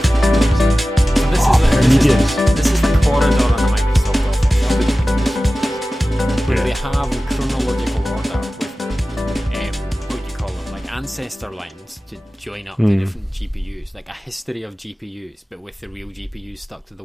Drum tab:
HH |x---x---x---x-x-x---x-x-x---x-x-|o---x-x-x-x-x-x-x-x-x---x---x---|x---x---x---x-x-x---x-x-x---x-x-|o---x---x---x---x-x-x---x---x---|
SH |x---x---x-------x---x---x---x---|x---x-x-x---x---x---x-x-x-x-x---|x---x---x---x---x---x---x---x---|x---x---x---x---x---x---x---x---|
SD |--o---o-o---------------o-------|--o-o-o-o-o-o-o-------o-o-o-o-o-|--o---o-o---o-----------o-------|--o-o-o-o-----o-o-----o-o-----o-|
BD |o---------o---------o-----------|o-------------------o---------o-|o---------o---------o---------o-|o---------o---------o-----------|

HH |x---x---x---x-x-x---x-x-x---x-x-|x-x-x---x---x---x---x-x-x---x---|x---x---x---x-x-x---x-x-x---x-x-|o---x---x---x---x-x-x---x---x---|
SH |x---x---x---x---x---x---x---x---|x---x---x---x---x---x---x---x---|x---x---x---x---x---x---x---x---|x---x---x---x---x---x---x---x---|
SD |--o---o-o---o-----------o---o-o-|o-o-o-o-o-----o-o---o---o-----o-|--o---o-o---o-----------o-------|--o-o-o-o-----o-o-----o-o-----o-|
BD |o---------o---------o-----------|----------o-------o-------------|o---------o---------o---------o-|o---------o---------o-----------|

HH |x---x---x---x-x-x---x-x-x---x-x-|o---x---x---x-------xxxxx---x---|
SH |x---x---x---x---x---x---x---x---|x---x---x---x---x---x---x-x---x-|
SD |--o---o-o---o-----------o-------|--o-o-o-o-----o-----ooooo-o-o---|
BD |o---------o---------o---------o-|o---------o---------------------|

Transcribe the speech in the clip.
Remembers that? So this oh, is the, this is This is the corridor on a Microsoft Office. I'll put the link in the show notes, where Yeah. they have in chronological order with, um, what would you call them? Like ancestor lines to join up the Hmm. different GPUs, like a history of GPUs, but with the real GPUs stuck to the